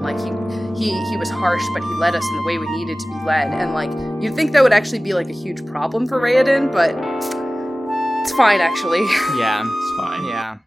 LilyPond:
<<
  \new Staff \with { instrumentName = "Flute" } { \time 4/4 \key g \minor \tempo 4 = 69 r4 bes''8 c'''8 d'''8 c'''8 bes''8 g''8~ | g''8 r2. r8 | r4 a''8 c'''8 d'''8 ees'''8 ees'''8 d'''8 | }
  \new Staff \with { instrumentName = "Tine electric piano" } { \time 4/4 \key g \minor << { r1 | r2. <ees' c''>16 <f' d''>16 <a' f''>16 <g' ees''>16~ | <g' ees''>16 r2. r8. | } \\ { <g, a bes d' f'>1 | <ees bes d' f' g'>1 | <c' d' e' f' a'>1 | } >> }
>>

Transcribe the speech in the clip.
Like he he he was harsh, but he led us in the way we needed to be led. And like you'd think that would actually be like a huge problem for Raoden, but it's fine actually. Yeah, It's fine. yeah.